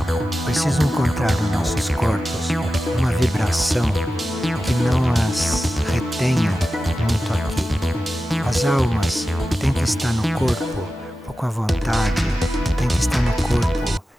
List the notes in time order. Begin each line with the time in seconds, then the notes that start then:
Already playing: E2 E3 B3
0.08 E2 B3 E4 B4, tambourine
0.20 mid tom, high conga
0.32 open hi-hat, tambourine
0.44 tambourine
0.56 E3, tambourine, high conga
0.68 E2, tambourine
0.80 E2 B3 E4 B4, open hi-hat, tambourine
0.92 B3 E4 B4, tambourine, high conga
1.05 E2, tambourine
1.17 E2
1.29 E2, open hi-hat, tambourine
1.41 tambourine, high conga
1.53 E2, tambourine
1.65 E1 B3 E4 A4, tambourine
1.77 E2, mid tom, open hi-hat, tambourine, high conga
1.89 D2, tambourine
2.01 E2 B3 E4 B4, tambourine
2.14 high conga
2.25 open hi-hat, tambourine
2.38 tambourine
2.50 E3, tambourine, high conga
2.62 E2, tambourine
2.74 E2 B3 E4 D5, open hi-hat, tambourine
2.86 B3 E4 B4, tambourine, high conga
2.98 E2, tambourine
3.10 E2
3.22 E2, mid tom, open hi-hat, tambourine
3.35 B3 E4 A4, mid tom, tambourine, high conga
3.46 E2, tambourine
3.59 E1, tambourine
3.71 E2, open hi-hat, tambourine, high conga
3.83 D2, mid tom, tambourine
3.94 E2 A3 B3 E4 B4, tambourine
4.07 mid tom, high conga
4.19 open hi-hat, tambourine
4.31 tambourine
4.43 E3, tambourine, high conga
4.55 E2, tambourine
4.67 E2 B3 E4 B4, open hi-hat, tambourine
4.79 B3 E4 B4, tambourine, high conga
4.91 E2, tambourine
5.04 E2
5.16 E2, open hi-hat, tambourine
5.28 tambourine, high conga
5.40 E2, tambourine
5.52 E1 B3 E4 A4, tambourine
5.64 E2, mid tom, open hi-hat, tambourine, high conga
5.76 D2, tambourine
5.88 E2 B3 E4 B4, tambourine
6.01 high conga
6.12 open hi-hat, tambourine
6.25 tambourine
6.36 E3, tambourine, high conga
6.49 E2, tambourine
6.61 E2 B3 E4 D5, open hi-hat, tambourine
6.73 B3 E4 B4, tambourine, high conga
6.84 E2, tambourine
6.97 E2
7.09 E2, mid tom, open hi-hat, tambourine
7.22 mid tom, tambourine, high conga
7.33 E2, tambourine
7.45 E1, tambourine
7.57 E2, open hi-hat, tambourine, high conga
7.70 D2, mid tom, tambourine
7.82 E2 B3 E4 B4, tambourine
7.94 mid tom, high conga
8.06 open hi-hat, tambourine
8.19 tambourine
8.30 E3, tambourine, high conga
8.43 E2, tambourine
8.54 E2 B3 E4 B4, open hi-hat, tambourine
8.67 B3 E4 B4, tambourine, high conga
8.78 E2, tambourine
8.91 E2
9.03 E2, open hi-hat, tambourine
9.15 tambourine, high conga
9.27 E2, tambourine
9.39 E1 B3 E4 A4, tambourine
9.51 E2, mid tom, open hi-hat, tambourine, high conga
9.63 D2, tambourine
9.75 E2 B3 E4 B4, tambourine
9.88 mid tom, tambourine, high conga
10.00 open hi-hat, tambourine
10.12 tambourine
10.24 E3, tambourine, high conga
10.36 E2, tambourine
10.48 E2 B3 E4 D5, open hi-hat, tambourine
10.60 B3 E4 B4, tambourine, high conga
11.69 E2 E3 B3 E4 B4, kick, closed hi-hat
11.81 cross-stick, closed hi-hat, mid tom, high conga
11.93 E1, open hi-hat
12.05 clap, closed hi-hat
12.17 E1 E3, kick, clap, closed hi-hat, high conga
12.30 E2, closed hi-hat
12.41 E1 E2 B3 E4 B4, open hi-hat
12.54 B3 E4 B4, closed hi-hat, high conga
12.66 E2, kick, closed hi-hat
12.78 E2, cross-stick, closed hi-hat
12.90 B1 E2, open hi-hat
13.02 closed hi-hat, high conga
13.14 E2, kick, clap, closed hi-hat
13.26 E1 B3 E4 A4, cross-stick, closed hi-hat
13.38 E1 E2, mid tom, open hi-hat, high conga
13.50 D2, closed hi-hat
13.62 E2 B3 E4 B4, kick, closed hi-hat
13.75 cross-stick, closed hi-hat, high conga
13.87 E1, open hi-hat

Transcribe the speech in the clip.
precisam encontrar nos nossos corpos uma vibração que não as retenha muito aqui. As almas têm que estar no corpo pouco à vontade, têm que estar no corpo